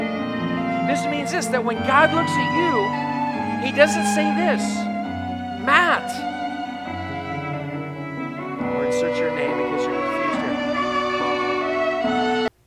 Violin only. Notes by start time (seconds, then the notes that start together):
0.00 D#5
0.57 F5
1.74 G5
2.14 B5
2.93 A5
3.33 G#5
4.59 F5
5.04 F#5
8.60 B4
9.90 C#5
10.33 D5
11.61 E5
12.03 F#5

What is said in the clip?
This means this that when God looks at you, he doesn't say this, Matt, or insert your name in case you're confused here.